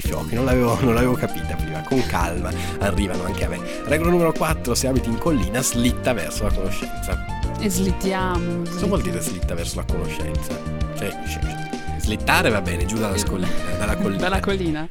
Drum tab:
CC |x---------------|----------------|----------------|----------------|
HH |-xxx-xxxxxxx-xxx|xxxx-xxxxxxx-xxx|xxxx-xxxxxxx-xxx|xxxx-xxxxxxx-xox|
SD |----o-------o---|----o----o--o---|----o-----o-o---|----o----oo-o---|
BD |o--o--o---o---o-|---o--o---o--o--|o--o--o---o---o-|o--o--o---o--o--|

CC |----------------|----------------|
HH |xxxx-xxxxxxx-xxx|xxxx-xxxxxxx-xxx|
SD |----o----oo-o---|----o-------o---|
BD |o--o--o---o---o-|---o--o---o--o--|